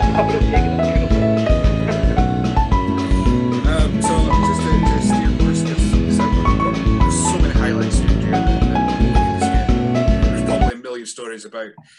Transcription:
<<
  \new Staff \with { instrumentName = "Grand piano" } { \time 4/4 \key a \lydian \tempo 4 = 112 gis''16 gis''8. fis''8 e''8. e''8 dis''8. e''8 | fis''8. a''16 b''2 r8 a''8 | b''16 b''8. a''8 gis''8 r4. b''8 | cis'''16 cis'''8. b''8 a''8 r4. fis''8~ |
fis''16 gis''8. gis''8 fis''4 e''4 e''16 fis''16 | }
  \new Staff \with { instrumentName = "Nylon-string guitar" } { \time 4/4 \key a \lydian << { <cis' gis' b'>16 <cis' gis' b'>8 <cis' gis' b'>8. <cis' gis' b'>8 <cis' gis' b'>8 r16 <cis' gis' b'>8 <cis' gis' b'>8. | <a cis' e'>8 <a cis' e'>8 r16 <a cis' e'>8. <a cis' e'>8 <a cis' e'>8. <a cis' e'>8. | <gis b dis'>8 r16 <gis b dis'>8 <gis b dis'>8. <gis b dis'>8 r16 <gis b dis'>8 <gis b dis'>8. | <fis cis' e'>16 <fis cis' e'>8 <fis cis' e'>8. <fis cis' e'>16 r16 <fis cis' e'>8. <fis cis' e'>8 <fis cis' e'>8. |
<a cis' e'>16 <a cis' e'>8 <a cis' e'>8. <a cis' e'>16 r16 <a cis' e'>8. <a cis' e'>8 <a cis' e'>8. | } \\ { a4 e4 a4 e4 | b,4 fis4 b,4 fis4 | e4 b,4 e4 b,4 | a,4 e4 a,4 e4 |
b,4 fis4 b,4 fis4 | } >> }
  \new Staff \with { instrumentName = "Tuba" } { \clef bass \time 4/4 \key a \lydian a,,8. a,16 e,8. e,16 a,8. e,16 a,,8. ais,,16 | b,,8. r16 fis,8. fis,16 b,8. fis,16 cis,8 dis,8 | e,8. e16 b,,8. b,,16 e8. b,,16 e,8. e,16 | a,,8. a,16 e,8. e,16 a,8. e,16 a,,8. a,,16 |
b,,8. b,16 fis,8. r16 b,8. fis,16 b,,8. dis,16 | }
  \new DrumStaff \with { instrumentName = "Drums" } \drummode { \time 4/4 <bd cymr ss>8 <cymr ss>16 <bd cymr>16 <bd cymr ss>8 <cymr ss>16 <bd cymr>16 <bd cymr ss>8 <cymr ss>16 <bd cymr>16 <bd cymr ss>8 <cymr ss>16 <bd cymr>16 | <bd cymr ss>8 <cymr ss>16 <bd cymr>16 <bd cymr ss>8 <cymr ss>16 <bd cymr>16 <bd cymr ss>8 <cymr ss>16 <bd cymr>16 <bd cymr ss>8 <cymr ss>16 <bd cymr>16 | <bd cymr ss>8 <cymr ss>16 <bd cymr>16 <bd cymr ss>8 <cymr ss>16 <bd cymr>16 <bd cymr ss>8 <cymr ss>16 <bd cymr>16 <bd cymr ss>8 <cymr ss>16 <bd cymr>16 | <bd cymr ss>8 <cymr ss>16 <bd cymr>16 <bd cymr ss>8 <cymr ss>16 <bd cymr>16 <bd cymr ss>8 <cymr ss>16 <bd cymr>16 <bd cymr ss>8 <cymr ss>16 <bd cymr>16 |
<bd cymr ss>8 <cymr ss>16 <bd cymr>16 <bd cymr ss>8 <cymr ss>16 <bd cymr>16 <bd cymr ss>8 <cymr ss>16 <bd cymr>16 <bd cymr ss>8 <cymr ss>16 <bd cymr>16 | }
>>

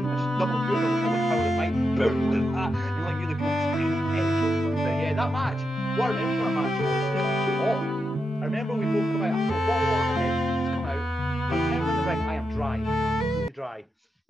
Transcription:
<<
  \new Staff \with { instrumentName = "Felt piano" } { \time 4/4 \key g \mixolydian \tempo 4 = 89 d'4.~ d'16 r4 r16 g'4~ | g'8 r2 a'16 d''16 e''4~ | e''8. r4 r16 a'16 cis''16 e''8 g'4~ | g'8 r2. r8 |
r4 e'4. r4. | }
  \new Staff \with { instrumentName = "Cello" } { \time 4/4 \key g \mixolydian r4 e'8 f'4 c'8 c'8. r16 | r4 d'8 e'8 e'4 d'8. r16 | r4 e'8. g'16 g'8 g'4 r8 | r4 e'8. g'16 a'4 f'8. r16 |
r4 g'8 a'8 r4 a'8 b'8 | }
  \new Staff \with { instrumentName = "Viola" } { \time 4/4 \key g \mixolydian b2 a2 | b4 b2~ b8 r8 | c'2 b2 | a2 c'2 |
b2 a2 | }
  \new Staff \with { instrumentName = "Tine electric piano" } { \clef bass \time 4/4 \key g \mixolydian c8 a4 a8 f,8 c8 a8 c8 | g,8 d8 b8 d8 g,8 b8 d8 g,8 | c8 g8 c'8 g8 cis8 g8 cis'8 e'8 | d8 a8 d8 a8 f,8 c8 a8 c'8 |
e,8 cis8 e8 cis'8 d,8 a,8 d8 f8 | }
>>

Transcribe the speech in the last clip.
I just double booted him all my power and might, boom, with that, and like nearly broke his fucking leg. But yeah, that match, what I remember from that match was that it was hot. I remember we both come out, I throw a bottle of water on my head to come out. By the time I'm in the ring, I am dry completely dry.